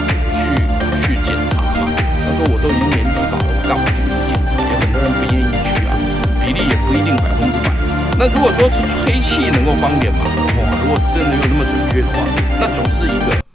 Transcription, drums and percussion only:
0.09 kick, clap, closed hi-hat, shaker
0.21 closed hi-hat, shaker
0.33 open hi-hat, shaker
0.45 closed hi-hat, shaker
0.57 kick, closed hi-hat, shaker
0.68 closed hi-hat, shaker
0.80 cross-stick, open hi-hat, shaker
0.92 cross-stick, closed hi-hat, shaker
1.04 kick, clap, closed hi-hat, shaker
1.16 closed hi-hat, shaker
1.27 cross-stick, open hi-hat, shaker
1.39 closed hi-hat, shaker
1.51 kick, closed hi-hat, shaker
1.63 closed hi-hat, shaker
1.75 open hi-hat, shaker
1.87 closed hi-hat, shaker
1.98 kick, clap, closed hi-hat, shaker
2.10 closed hi-hat, shaker
2.22 open hi-hat, shaker
2.34 closed hi-hat, shaker
2.46 kick, closed hi-hat, shaker
2.57 closed hi-hat, shaker
2.69 cross-stick, open hi-hat, shaker
2.81 cross-stick, closed hi-hat, shaker
2.93 kick, clap, closed hi-hat, shaker
3.05 closed hi-hat, shaker
3.16 cross-stick, open hi-hat, shaker
3.28 closed hi-hat, shaker
3.40 kick, closed hi-hat, shaker
3.52 closed hi-hat, shaker
3.64 open hi-hat, shaker
3.76 closed hi-hat, shaker
3.87 kick, clap, closed hi-hat, shaker
3.99 closed hi-hat, shaker
4.11 open hi-hat, shaker
4.23 closed hi-hat, shaker
4.35 kick, closed hi-hat, shaker
4.46 closed hi-hat, shaker
4.58 cross-stick, open hi-hat, shaker
4.70 cross-stick, closed hi-hat, shaker
4.82 kick, clap, closed hi-hat, shaker
4.94 closed hi-hat, shaker
5.05 cross-stick, open hi-hat, shaker
5.17 closed hi-hat, shaker
5.29 kick, closed hi-hat, shaker
5.41 closed hi-hat, shaker
5.53 open hi-hat, shaker
5.64 closed hi-hat, shaker
5.76 kick, clap, closed hi-hat, shaker
5.88 closed hi-hat, shaker
6.00 open hi-hat, shaker
6.12 closed hi-hat, shaker
6.24 kick, closed hi-hat, shaker
6.35 closed hi-hat, shaker
6.47 cross-stick, open hi-hat, shaker
6.59 cross-stick, closed hi-hat, shaker
6.71 kick, clap, closed hi-hat, shaker
6.83 closed hi-hat, shaker
6.94 cross-stick, open hi-hat, shaker
7.06 closed hi-hat, shaker
7.18 kick, closed hi-hat, shaker
7.30 closed hi-hat, shaker
7.41 open hi-hat, shaker
7.53 closed hi-hat, shaker
7.65 kick, clap, closed hi-hat, shaker
7.77 closed hi-hat, shaker
7.89 open hi-hat, shaker
8.01 closed hi-hat, shaker
8.12 kick, closed hi-hat, shaker
8.24 closed hi-hat, shaker
8.36 cross-stick, open hi-hat, shaker
8.48 cross-stick, closed hi-hat, shaker
8.60 kick, clap, closed hi-hat, shaker
8.71 closed hi-hat, shaker
8.83 cross-stick, open hi-hat, shaker
8.95 closed hi-hat, shaker
9.07 kick, closed hi-hat, shaker
9.19 closed hi-hat, shaker
9.30 open hi-hat, shaker
9.42 closed hi-hat, shaker
9.54 kick, clap, closed hi-hat, shaker
9.66 closed hi-hat, shaker
9.78 open hi-hat, shaker
9.90 closed hi-hat, shaker
10.01 kick, closed hi-hat, shaker
10.13 closed hi-hat, shaker
10.25 cross-stick, open hi-hat, shaker
10.37 cross-stick, closed hi-hat, shaker
10.49 kick, clap, closed hi-hat, shaker
10.61 closed hi-hat, shaker
10.72 cross-stick, open hi-hat, shaker
10.84 closed hi-hat, shaker
10.96 kick, closed hi-hat, shaker
11.08 closed hi-hat, shaker
11.20 open hi-hat, shaker
11.31 closed hi-hat, shaker
11.43 kick, clap, closed hi-hat, shaker
11.55 closed hi-hat, shaker
11.67 open hi-hat, shaker
11.79 closed hi-hat, shaker
11.90 kick, closed hi-hat, shaker
12.02 closed hi-hat, shaker
12.14 cross-stick, open hi-hat, shaker
12.26 cross-stick, closed hi-hat, shaker
12.38 kick, clap, closed hi-hat, shaker
12.49 closed hi-hat, shaker
12.61 cross-stick, open hi-hat, shaker
12.73 closed hi-hat, shaker
12.85 kick, closed hi-hat, shaker
12.97 closed hi-hat, shaker
13.09 open hi-hat, shaker
13.20 closed hi-hat, shaker
13.32 kick, clap, closed hi-hat, shaker

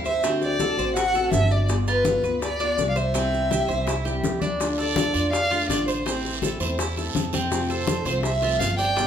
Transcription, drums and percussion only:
0.05 high bongo, high conga, maracas
0.24 high bongo, high conga, maracas
0.42 high bongo, high conga, maracas
0.59 high bongo, high conga, maracas
0.78 high conga, maracas
0.96 high bongo, high conga, maracas
1.14 high bongo, high conga, maracas
1.32 high bongo, low bongo, high conga, maracas
1.51 high bongo, maracas
1.68 high bongo, high conga, maracas
1.87 high bongo, high conga, maracas
2.05 high bongo, high conga, maracas
2.24 high conga, maracas
2.42 high bongo, high conga, maracas
2.60 high bongo, high conga, maracas
2.78 high bongo, low bongo, high conga, maracas
2.96 high bongo, high conga, maracas
3.15 high bongo, high conga, maracas
3.33 high bongo, high conga, maracas
3.51 high bongo, high conga, maracas
3.70 high conga, maracas
3.87 high bongo, high conga, maracas
4.06 high bongo, high conga, maracas
4.24 high bongo, low bongo, high conga, maracas
4.41 high bongo, high conga, maracas
4.60 high bongo, high conga, long guiro, maracas
4.78 high bongo, high conga, maracas
4.96 high bongo, high conga, short guiro, maracas
5.14 high conga, short guiro, maracas
5.33 high bongo, high conga, long guiro, maracas
5.52 high bongo, high conga, maracas
5.70 high bongo, low bongo, high conga, short guiro, maracas
5.88 high bongo, high conga, short guiro, maracas
6.06 high bongo, high conga, long guiro, maracas
6.24 high bongo, high conga, maracas
6.42 high bongo, high conga, short guiro, maracas
6.60 high conga, short guiro, maracas
6.78 high bongo, high conga, long guiro, maracas
6.97 high bongo, high conga, maracas
7.15 high bongo, low bongo, high conga, short guiro, maracas
7.33 high bongo, high conga, short guiro, maracas
7.51 high bongo, high conga, long guiro, maracas
7.69 high bongo, high conga, maracas
7.87 high bongo, high conga, short guiro, maracas
8.05 high conga, short guiro, maracas
8.23 high bongo, high conga, long guiro, maracas
8.42 high bongo, high conga, maracas
8.60 high bongo, low bongo, high conga, short guiro, maracas
8.79 high bongo, high conga, short guiro, maracas
8.97 high bongo, high conga, long guiro, maracas

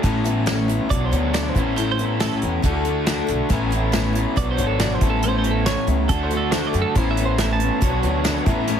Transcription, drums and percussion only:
0.04 kick, closed hi-hat
0.25 closed hi-hat
0.47 snare, closed hi-hat
0.69 closed hi-hat
0.91 kick, closed hi-hat
1.13 closed hi-hat
1.34 snare, closed hi-hat
1.55 kick, closed hi-hat
1.78 closed hi-hat
1.99 closed hi-hat
2.20 snare, closed hi-hat
2.42 closed hi-hat
2.63 kick, closed hi-hat
2.85 closed hi-hat
3.07 snare, closed hi-hat
3.28 closed hi-hat
3.50 kick, closed hi-hat
3.72 closed hi-hat
3.93 snare, closed hi-hat
4.15 closed hi-hat
4.37 kick, closed hi-hat
4.58 closed hi-hat
4.80 snare, closed hi-hat
5.01 kick, closed hi-hat
5.23 closed hi-hat
5.44 closed hi-hat
5.66 snare, closed hi-hat
5.88 closed hi-hat
6.09 kick, closed hi-hat
6.31 closed hi-hat
6.52 snare, closed hi-hat
6.74 closed hi-hat
6.96 kick, closed hi-hat
7.17 closed hi-hat
7.38 snare, closed hi-hat
7.60 closed hi-hat
7.82 kick, closed hi-hat
8.03 closed hi-hat
8.25 snare, closed hi-hat
8.46 kick, closed hi-hat
8.68 closed hi-hat

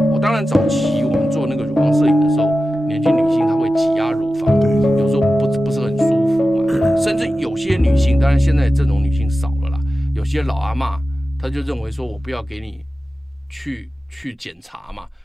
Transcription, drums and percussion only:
0.55 kendang high, kendang low
0.85 kendang slap
1.14 kendang high, kendang low
2.09 kendang slap
2.74 kendang slap
3.06 kendang high
3.42 kendang slap
4.11 kendang slap
4.48 kendang low
4.85 kendang slap
5.23 kendang low
6.42 kendang slap
6.82 kendang low
7.26 kendang slap
7.70 kendang low

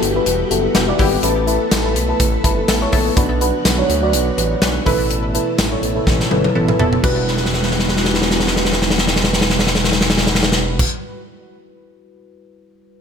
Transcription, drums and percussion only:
0.03 closed hi-hat
0.26 closed hi-hat
0.51 closed hi-hat
0.75 snare, closed hi-hat, tambourine
0.99 kick, open hi-hat
1.23 closed hi-hat
1.47 closed hi-hat
1.71 snare, closed hi-hat, tambourine
1.96 closed hi-hat
2.20 kick, closed hi-hat
2.44 kick, closed hi-hat
2.68 snare, closed hi-hat, tambourine
2.92 kick, open hi-hat
3.17 kick, closed hi-hat
3.41 closed hi-hat
3.65 snare, closed hi-hat, tambourine
3.90 closed hi-hat
4.13 closed hi-hat
4.38 closed hi-hat
4.62 snare, closed hi-hat, tambourine
4.86 kick, open hi-hat
5.11 closed hi-hat
5.35 closed hi-hat
5.58 snare, closed hi-hat, tambourine
5.83 closed hi-hat
6.07 kick, snare
6.20 snare
6.31 high tom
6.44 high tom
6.68 mid tom
6.79 floor tom
6.93 floor tom
7.04 kick, crash
7.28 snare
7.37 snare
7.46 snare
7.53 snare
7.63 snare
7.71 snare
7.79 snare
7.89 snare
7.97 snare
8.05 snare
8.14 snare
8.22 snare
8.31 snare
8.40 snare
8.47 snare
8.56 snare
8.65 snare
8.73 snare
8.82 snare
8.90 snare
8.98 snare
9.07 snare
9.16 snare
9.24 snare
9.33 snare
9.41 snare
9.50 snare
9.59 snare
9.67 snare
9.75 snare
9.84 snare
9.92 snare
10.01 snare
10.10 snare
10.18 snare
10.27 snare
10.35 snare
10.43 snare
10.52 snare
10.79 kick, crash

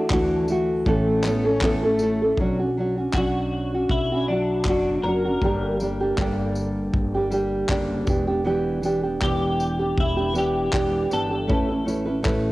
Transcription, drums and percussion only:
0.10 kick, clap
0.48 tambourine
0.86 kick
1.23 clap, tambourine
1.61 kick, clap
1.99 tambourine
2.37 kick
3.14 kick, clap
3.89 kick
4.65 kick, clap
5.42 kick
5.80 tambourine
6.18 kick, clap
6.55 tambourine
6.94 kick
7.31 tambourine
7.69 kick, clap
8.07 kick, tambourine
8.83 tambourine
9.22 kick, clap
9.60 tambourine
9.98 kick
10.35 tambourine
10.73 kick, clap
11.11 tambourine
11.50 kick
11.88 tambourine
12.25 kick, clap

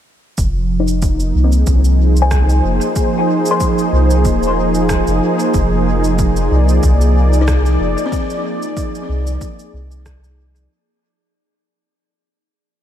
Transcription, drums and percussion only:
0.38 kick, cabasa
0.88 cabasa
1.02 kick, cabasa
1.20 cabasa
1.52 cabasa
1.67 kick, cabasa
1.84 cabasa
2.17 cabasa
2.31 kick, cross-stick, cabasa
2.49 cabasa
2.81 cabasa
2.96 kick, cabasa
3.46 cabasa
3.60 kick, cabasa
3.78 cabasa
4.11 cabasa
4.25 kick, cabasa
4.43 cabasa
4.75 cabasa
4.89 kick, cross-stick, cabasa
5.07 cabasa
5.39 cabasa
5.54 kick, cabasa
6.04 cabasa
6.19 kick, cabasa
6.36 cabasa
6.69 cabasa
6.83 kick, cabasa
7.01 cabasa
7.33 cabasa
7.48 kick, cross-stick, cabasa
7.66 cabasa
7.98 cabasa
8.12 kick, cabasa
8.30 cabasa
8.62 cabasa
8.77 kick, cabasa
8.95 cabasa
9.27 cabasa
9.41 kick, cabasa
9.59 cabasa
9.92 cabasa
10.06 kick, cross-stick, cabasa
10.24 cabasa
10.56 cabasa

